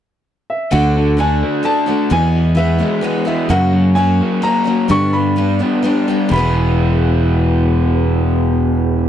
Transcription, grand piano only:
0.50 E5
0.72 F#5
1.20 G#5
1.65 A5
2.12 G#5
2.57 E5
3.27 E5
3.50 F#5
3.95 G#5
4.43 A#5
4.91 C#6
5.13 B5
6.32 B5

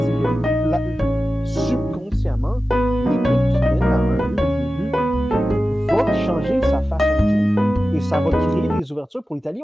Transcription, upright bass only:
Already playing: A#1
0.99 A1
1.93 muted upright bass stroke
2.12 G#1
3.06 muted upright bass stroke
3.25 B1
4.19 C#2
4.38 D#2
5.13 C#2
5.32 A1
5.50 G#1
6.62 C#2
7.19 G#2
7.75 F#2
8.31 E2

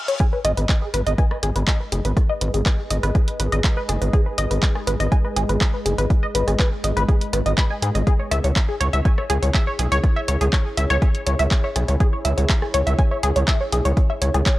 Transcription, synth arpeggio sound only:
0.08 C#5
0.20 G#4
0.33 B4
0.45 D#5
0.57 B4
0.82 G#4
0.94 B4
1.07 D#5
1.18 G#5
1.31 B4
1.43 G#4
1.56 B4
1.68 D#5
1.80 B4
1.92 G#4
2.05 B4
2.29 D#5
2.41 B4
2.54 G#4
2.66 B4
2.90 D#5
3.03 B4
3.15 G#4
3.40 B4
3.52 D#5
3.77 B4
3.89 G#4
4.02 B4
4.13 G#4
4.26 B4
4.38 D#5
4.51 B4
4.75 G#4
4.87 B4
5.00 D#5
5.12 G#5
5.25 B4
5.36 G#4
5.49 B4
5.61 D#5
5.74 B4
5.86 G#4
5.98 B4
6.23 D#5
6.35 B4
6.47 G#4
6.59 B4
6.84 D#5
6.97 B4
7.08 G#4
7.33 B4
7.46 D#5
7.58 B5
7.70 G#5
7.82 G#4
7.95 D#5
8.07 G#4
8.19 C#5
8.31 E5
8.44 C#5
8.69 G#4
8.80 C#5
8.93 E5
9.05 G#5
9.18 C#5
9.30 G#4
9.43 C#5
9.54 E5
9.67 C#5
9.79 G#4
9.92 C#5
10.16 E5
10.28 C#5
10.41 G#4
10.53 C#5
10.77 E5
10.90 C#5
11.02 G#4
11.26 C#5
11.39 E5
11.64 C#5
11.76 G#4
11.88 C#5
12.00 G#4
12.13 C#5
12.25 E5
12.37 C#5
12.62 G#4
12.74 C#5
12.87 E5
12.99 G#5
13.11 C#5
13.23 G#4
13.36 C#5
13.48 E5
13.61 C#5
13.73 G#4
13.85 C#5
14.10 E5
14.22 C#5
14.34 G#4
14.46 C#5

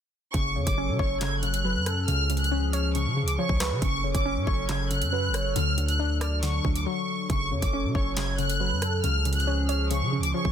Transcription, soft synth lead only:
0.56 C#5
1.65 B4
1.86 A4
3.38 C#5
3.60 B4
4.04 C#5
5.12 B4
5.34 C#5
7.51 C#5
8.60 B4
8.82 A4
10.34 C#5

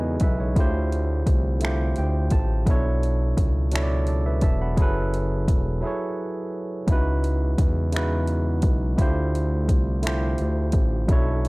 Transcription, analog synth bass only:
Already playing: E2
0.22 B1
0.57 D2
1.28 C2
1.99 D2
2.32 A1
2.68 B1
3.38 C#2
4.43 E1
4.78 F#1
5.49 E1
6.89 C#2
7.59 E2
8.64 B1
8.99 D2
9.70 C2
10.41 D2
10.74 A1
11.09 B1

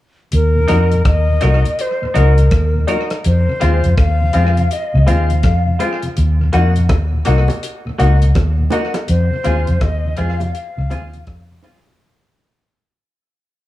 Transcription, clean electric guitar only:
0.68 D#4 F#4 A#4
1.41 D#4 F#4 A#4
1.64 muted clean electric guitar stroke
2.14 D#4 F#4 A#4
2.87 D#4 F#4 A#4
3.61 G#3 C4 F4
4.33 G#3 C4 F4
4.57 muted clean electric guitar stroke
5.07 G#3 C4 F4
5.79 G#3 C4 F4
6.53 A#3 D#4 F#4
7.25 A#3 D#4 F#4
7.48 muted clean electric guitar stroke
7.98 A#3 D#4 F#4
8.72 A#3 D#4 F#4
9.44 C4 F4 G#4
10.17 C4 F4 G#4
10.40 muted clean electric guitar stroke
10.91 C4 F4 G#4
11.63 C4 F4 G#4

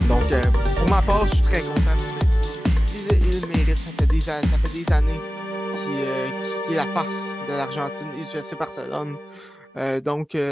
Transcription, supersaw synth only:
0.10 D4
0.21 A#4 D5
0.32 G4
0.43 G4
0.54 A#4 D5
0.65 G4
0.77 A#4 D5
0.88 G4
1.10 G4
1.21 G4

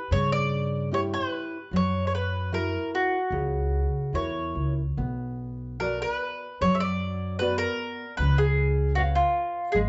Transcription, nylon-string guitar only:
0.12 C#3
0.91 C#4 E4 G4
1.73 F#3
2.52 E4 F#4 A#4
3.32 C#3
4.14 E4 F#4 A#4
4.98 B3
5.81 F#4 B4 D5
6.62 F#3
7.41 B3 F#4 D5
8.21 C#4
8.97 B4 C#5 F5
9.75 G#3

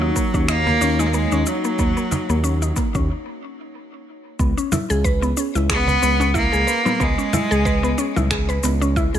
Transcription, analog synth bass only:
Already playing: D#2
0.34 D#2
0.82 D#2
1.32 D#2
1.79 D#2
2.30 D#2
2.95 D#2
4.40 C#2
4.90 C#2
5.55 C#2
6.03 C#2
6.53 C#2
7.01 C#2
7.52 C#2
8.17 C#2
8.64 C#2
9.14 C#2

